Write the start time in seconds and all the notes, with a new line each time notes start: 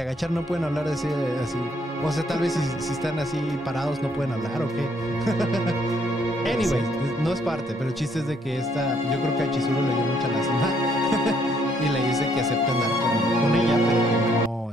0.13 C#3 F3 F4 G#4 C#5
4.25 A#2 F3 F4 A#4 C#5
8.47 C#3 F3 G#3 C#4 G#4 C#5 F5
9.57 F#5
9.92 G#5
10.27 A#5
11.66 G#5
11.98 F#5
12.35 F5
12.67 A#2 C#3 F3 C#4 A#4 C#5 C#6
13.01 A#5
13.35 G#5
13.70 F#5
14.06 F5
14.40 D#5